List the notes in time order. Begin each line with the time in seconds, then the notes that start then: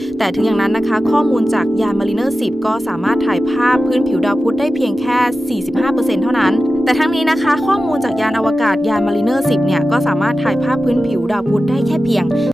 Already playing: C4 D4 F4 G4 A4
0.37 A#3 C#4 D#4 G4 A4
1.05 A#3 C#4 D#4 G4 A4
3.06 C4 D4 E4 F4 A4
3.73 C4 D4 E4 F4 C5
5.75 C4 D4 E4 F4 C5
6.42 C4 D4 E4 F4 A4
7.44 A5
7.62 G5
7.77 F5
8.10 E5
8.44 D4 D5
8.96 F4 F5
9.45 D3 F3 C4 D4 D5
10.45 C4 C5
10.97 A#3 A#4
11.46 D3 F#3 G#3 C4 G#4
11.79 A#3 A#4
12.31 D4 D5
12.47 C5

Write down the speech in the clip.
แต่ถึงอย่างนั้นนะคะ ข้อมูลจากยานมารีเนอร์10 ก็สามารถถ่ายภาพพื้นผิวดาวพุธได้เพียงแค่ 45%เท่านั้น แต่ทั้งนี้นะคะ ข้อมูลจากยานอวกาศยานมารีเนอร์10 เนี่ย ก็สามารถถ่ายภาพพื้นผิวดาวพุธได้แค่เพียง